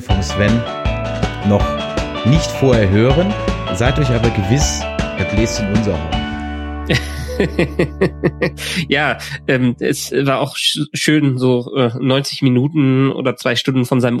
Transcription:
0.09 D2 D3 A3 D5 F#5 A5, kick, snare
0.20 snare
0.28 D3 A3 D5 F#5 A5, snare
0.47 D3 A3 B3 D4 F#4 D5 F#5 A5, kick, snare, hi-hat pedal
0.66 D3 A3 D4 F#4 D5 E5 F#5 A5, snare
0.84 A1 A2 D3 B3 D5 E5 F#5 A5, kick, snare
1.03 D3 B3 D5 F#5 A5, snare
1.14 snare
1.22 D3 A3 B3 D4 F#4 D5 F#5 A5, kick, snare, hi-hat pedal
1.41 D3 A3 D4 F#4 D5 F#5 A5, snare
1.60 D2 D3 A3 D5 F#5 A5, kick, snare
1.78 D3 A3 D5 E5 F#5 A5, snare
1.88 snare
1.96 D3 A3 B3 D4 F#4 D5 F#5 A5, kick, snare, hi-hat pedal
2.15 D3 A3 D4 F#4 D5 F#5 A5, snare
2.26 snare
2.34 A1 A2 D3 B3 D5 F#5 A5, kick, snare
2.53 D3 B3 D5 F#5 A5, snare
2.72 D3 A3 B3 D4 F#4 D5 F#5 A5, kick, snare, hi-hat pedal
2.90 D3 A3 D4 F#4 D5 F#5 A5, snare
3.10 A1 A2 E3 C#5 E5 F#5 A5, kick, snare
3.20 snare
3.29 A2 E3 C#5 E5 A5, snare
3.38 snare
3.48 A2 E3 F#3 G3 C#4 E4 C#5 E5 A5, kick, snare, hi-hat pedal
3.66 A2 E3 C#4 E4 C#5 E5 A5, snare
3.85 B1 E2 A2 F#3 C#5 E5 A5, kick, snare
4.03 A2 F#3 C#5 E5 A5, snare
4.14 snare
4.22 C#2 A2 E3 F#3 G3 C#4 E4 C#5 E5 G5 A5, kick, snare, hi-hat pedal
4.41 A2 E3 E4 C#5 E5 A5, snare
4.45 C#4
4.59 D2 D3 A3 D5 F#5 A5, kick, snare
4.79 D3 A3 D5 E5 F#5 A5, snare
4.98 D3 A3 B3 D4 F#4 D5 F#5 A5, kick, snare, hi-hat pedal
5.17 D3 A3 D5 F#5 A5, snare
5.28 snare
5.36 A1 A2 D3 B3 D5 F#5 A5, kick, snare
5.54 D3 B3 D5 F#5 A5, snare
5.74 D3 A3 B3 D4 F#4 D5 F#5 A5, kick, snare, hi-hat pedal
5.92 D3 A3 D4 F#4 D5 F#5 A5, snare
6.09 D2 D3 D5 F#5, kick, floor tom, open hi-hat
6.13 A3 D4 F#4 A5

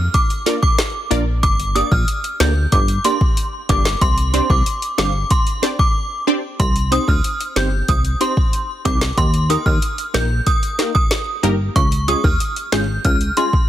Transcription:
0.14 D6, kick, closed hi-hat
0.30 closed hi-hat
0.46 A#3 D4 F4 A#4 D5, snare, closed hi-hat
0.62 D6, kick
0.79 snare, closed hi-hat
1.10 A#1 A#3 D4 F4 A#4 D5, closed hi-hat
1.43 G1 D6, kick, closed hi-hat
1.60 closed hi-hat
1.75 A#3 D4 G4 A#4 D5 D#6, closed hi-hat
1.91 A#1 F6, kick
2.08 closed hi-hat
2.24 closed hi-hat
2.40 D2 A#3 D4 G4 A#4 D5 G6, snare, closed hi-hat
2.72 G1 D6, kick, closed hi-hat
2.88 closed hi-hat
3.04 A#3 D4 G4 A#4 D5 C6, closed hi-hat
3.21 kick
3.37 closed hi-hat
3.69 G1 A#3 D4 G4 A#4 D5 D6, kick, closed hi-hat
3.85 snare
4.01 C2 C6, kick, closed hi-hat
4.18 closed hi-hat
4.33 C4 D4 G4 C5 D5 C6, closed hi-hat
4.50 C2 D6, kick
4.66 closed hi-hat
4.82 closed hi-hat
4.98 G1 C4 D4 G4 C5 F5 D6, snare, closed hi-hat
5.31 C6, kick, closed hi-hat
5.47 closed hi-hat
5.62 C4 D4 G4 C5 D5, snare, closed hi-hat
5.79 D6, kick
6.27 C4 D4 G4 C5 D5
6.60 C2 C6, kick, closed hi-hat
6.76 closed hi-hat
6.91 C4 D#4 G4 C5 D#6, closed hi-hat
7.08 D2 F6, kick
7.24 closed hi-hat
7.40 closed hi-hat
7.56 G1 C4 D#4 G4 C5 G6, snare, closed hi-hat
7.88 C2 D#6, kick, closed hi-hat
8.05 closed hi-hat
8.20 C4 D#4 G4 C5 C6, closed hi-hat
8.37 kick
8.53 closed hi-hat
8.85 C2 C4 D#4 G4 C5 D6, kick, closed hi-hat
9.01 snare
9.18 D#2 C6, kick, closed hi-hat
9.34 closed hi-hat
9.49 A#3 D#4 G4 A#4 D#6, closed hi-hat
9.66 D#2 F6, kick
9.82 closed hi-hat
9.98 closed hi-hat
10.14 A#1 A#3 D#4 G4 A#4 G6, snare, closed hi-hat
10.47 D#6, kick, closed hi-hat
10.63 closed hi-hat
10.78 A#3 D#4 G4 A#4, snare, closed hi-hat
10.95 D#6, kick
11.11 snare, closed hi-hat
11.43 G1 A#3 D#4 G4 A#4, closed hi-hat
11.76 C#2 C#6, kick, closed hi-hat
11.92 closed hi-hat
12.08 G#3 C#4 F4 G#4 D#6, closed hi-hat
12.24 D#2 F6, kick
12.40 closed hi-hat
12.56 closed hi-hat
12.72 G#1 G#3 C#4 F4 G#4 G6, snare, closed hi-hat
13.05 C#2 F6, kick, closed hi-hat
13.21 closed hi-hat
13.37 G#3 C#4 F4 G#4 C6, closed hi-hat
13.53 kick

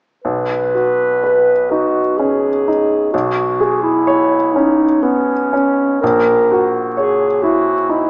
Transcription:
0.24 B1 B4
0.75 F#4
1.24 B4
1.70 D#4 F#4
2.18 C#4 G#4
2.68 D#4
3.12 B1 F#4
3.61 G#4
3.82 E4
4.07 C#5
4.54 C#4 D#4
5.02 B3 C#4
5.53 C#4
6.01 A#1 A#4
6.52 F#4
6.96 G#4 C#5
7.42 E4 F#4
7.89 D#4 E4

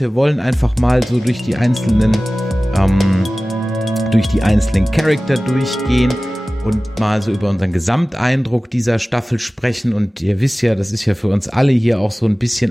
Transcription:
0.53 B2, kick, closed hi-hat
0.59 F#3
0.77 kick, closed hi-hat
0.90 E4, closed hi-hat
1.02 snare, closed hi-hat
1.15 closed hi-hat
1.27 closed hi-hat
1.31 B4
1.39 closed hi-hat, claves
1.52 closed hi-hat
1.64 closed hi-hat
1.77 closed hi-hat, claves
1.89 kick, closed hi-hat
2.01 closed hi-hat
2.14 snare, closed hi-hat
2.26 closed hi-hat
2.38 closed hi-hat
2.51 A2, kick, closed hi-hat
2.55 A3
2.63 closed hi-hat
2.76 kick, closed hi-hat
2.85 C#5, closed hi-hat
3.01 snare, closed hi-hat
3.13 closed hi-hat
3.25 closed hi-hat, claves
3.38 closed hi-hat, claves
3.50 closed hi-hat
3.63 closed hi-hat
3.69 closed hi-hat
3.75 closed hi-hat
3.81 closed hi-hat
3.87 closed hi-hat, claves
4.00 closed hi-hat
4.12 closed hi-hat
4.24 kick, closed hi-hat, claves
4.37 closed hi-hat
4.41 closed hi-hat
4.45 closed hi-hat
4.49 F#3, kick, closed hi-hat
4.62 C#4, closed hi-hat
4.74 kick, closed hi-hat
4.80 G#4
4.86 closed hi-hat
4.99 snare, closed hi-hat
5.05 closed hi-hat
5.11 A4, closed hi-hat
5.17 closed hi-hat
5.36 closed hi-hat, claves
5.48 closed hi-hat
5.61 closed hi-hat
5.73 closed hi-hat, claves
5.79 closed hi-hat
5.86 kick
5.98 closed hi-hat
6.10 snare
6.17 closed hi-hat
6.23 closed hi-hat
6.35 closed hi-hat
6.48 A2, kick, closed hi-hat
6.56 A3
6.60 C#5, closed hi-hat
6.72 kick, closed hi-hat
6.85 closed hi-hat
6.92 E4
6.97 snare, closed hi-hat
7.10 closed hi-hat
7.22 closed hi-hat, claves
7.34 closed hi-hat, claves
7.59 closed hi-hat
7.72 closed hi-hat
7.84 closed hi-hat, claves
7.87 claves
7.89 claves
7.94 closed hi-hat, claves
8.09 snare, closed hi-hat
8.21 kick, closed hi-hat, claves
8.34 closed hi-hat
8.42 closed hi-hat
8.50 closed hi-hat

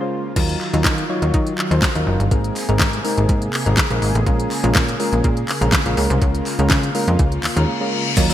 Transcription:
Already playing: C#3 A#3 F4
0.00 G#3 C#4 F4 C5
0.36 D#2 D#3 F#3 D#4 F4 A#4, kick, closed hi-hat, crash
0.49 closed hi-hat
0.61 clap
0.73 D#2 F#3 D#4 F4 A#4, closed hi-hat
0.84 D#3, kick, snare, clap, closed hi-hat
0.98 closed hi-hat
1.09 F#3 D#4 F4 C#5
1.22 D#2, closed hi-hat
1.34 D#3, kick, closed hi-hat
1.47 closed hi-hat
1.58 clap
1.71 D#2 F#3 D#4 F4 C5, closed hi-hat
1.82 kick, snare, clap, closed hi-hat
1.95 D#2 F#3 D#4 F4 A#4, closed hi-hat
2.07 F#1
2.20 G1, closed hi-hat
2.31 G#1 C3 G#3 A#3 C4 D#4 G#4 A#4, kick, closed hi-hat
2.44 closed hi-hat
2.56 clap, open hi-hat
2.68 G#1 G#3 C4 D#4 A#4, closed hi-hat
2.79 G#2, kick, snare, clap, closed hi-hat
2.93 closed hi-hat
3.04 G#3 C4 D#4 A#4, open hi-hat
3.18 G#1, closed hi-hat
3.29 G#2, kick, closed hi-hat
3.42 closed hi-hat
3.53 clap, open hi-hat
3.66 G#1 G#3 C4 D#4 A#4, closed hi-hat
3.77 kick, snare, clap, closed hi-hat
3.90 A#1 G#3 C4 D#4 A#4, closed hi-hat
4.02 G#1, open hi-hat
4.15 A1, closed hi-hat
4.26 A#1 C#3 G#3 C#4 F4 A#4, kick, closed hi-hat
4.40 closed hi-hat
4.51 clap, open hi-hat
4.63 A#1 G#3 C#4 F4 A#4, closed hi-hat
4.75 A#2, kick, snare, clap, closed hi-hat
4.88 closed hi-hat
4.99 G#3 C#4 F4 A#4, open hi-hat
5.12 A#1, closed hi-hat
5.24 A#2, kick, closed hi-hat
5.37 closed hi-hat
5.49 clap, open hi-hat
5.61 A#1 G#3 C#4 F4 A#4, closed hi-hat
5.72 kick, snare, clap, closed hi-hat
5.86 A#1 G#3 C#4 F4 A#4, closed hi-hat
5.97 C#2 G#3 C#4 F4 A#4, open hi-hat
6.10 C2, closed hi-hat
6.22 C#2, kick, closed hi-hat
6.35 closed hi-hat
6.46 clap, open hi-hat
6.59 C#2 G#3 C#4 F4 A#4, closed hi-hat
6.70 C#3, kick, snare, clap, closed hi-hat
6.83 closed hi-hat
6.95 G#3 C#4 F4 A#4, open hi-hat
7.08 F2, closed hi-hat
7.19 C#2, kick, closed hi-hat, reverse cymbal
7.32 closed hi-hat
7.44 D#2, clap, open hi-hat
7.56 D#2 G#3 C#4 F4 A#4, closed hi-hat
7.81 G#3 C#4 F4 A#4
8.16 D#2 D#3 F#3 A#3 D#4 F4 A#4, kick, closed hi-hat, crash, downlifter, shaker
8.30 F#3, closed hi-hat, shaker

